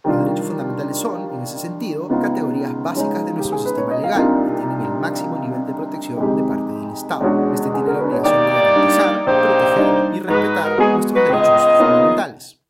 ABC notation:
X:1
M:4/4
L:1/16
Q:"Swing" 1/4=118
K:Eb
V:1 name="Saxophone section"
z16 | z16 | z16 | z16 |
[B,EGd]8 [B,EGc]6 z2 | [A,E_G_c]2 [_G,_CEB]2 [G,CEA]2 [A,EGc]2 [CFAe]6 z2 |]
V:2 name="Upright piano"
z16 | z8 z2 G A _c _d e f | z16 | z12 ^G B =B ^c |
E,,4 [G,DE]2 z2 B,,,4 [G,DE]2 z2 | A,,4 [A,_C_G]2 z2 _D,,4 [B,C_DEF]2 z2 |]
V:3 name="Upright piano"
[E,,E,G,DF]16 | [_D,,_D,_CEF]6 [D,A,_DE]8- [D,A,DE]2 | [C,,C,B,DEF]16 | [F,,C,A,EG]8 [=E,,=B,,^G,^CD^F]8 |
z16 | z16 |]